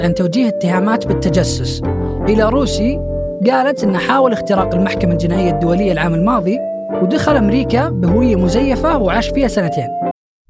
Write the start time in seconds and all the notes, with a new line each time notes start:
Already playing: G1 G3 A#3 D4 F4 A4 A#4 C5 D5
0.32 D5
0.66 G3 D4 F4 A4
0.70 A#4 C5
1.04 C2 C3 C4 D4
1.09 E4 A#4
1.32 A#1
1.46 E1
1.82 F1 F3 C4 D4 G4
1.88 A4
2.20 F3 C4 D4
2.25 G4 A4
2.66 D5
3.42 C5
3.77 F3 C4 D4
3.81 G4 B4
3.89 C5
4.21 E5
4.55 G1 G3 D4 F4 A4
4.59 A#4 C5
4.97 G1 D5
5.34 G3 D4 F4 A4 F5
5.38 A#4 D5
5.76 D5
6.54 E5
6.89 G3 D4 F4 A4
6.93 A#4 D5
7.28 C2 C3 C4 D4 E4
7.33 A#4
7.68 E1
8.06 F1 F3 C4 D4 C5
8.10 G4 A4
8.44 F3 C4 D4
8.48 G4 G#4
8.56 A4
8.87 D5
9.65 F5
10.01 F3 C4 D4 G4
10.06 C5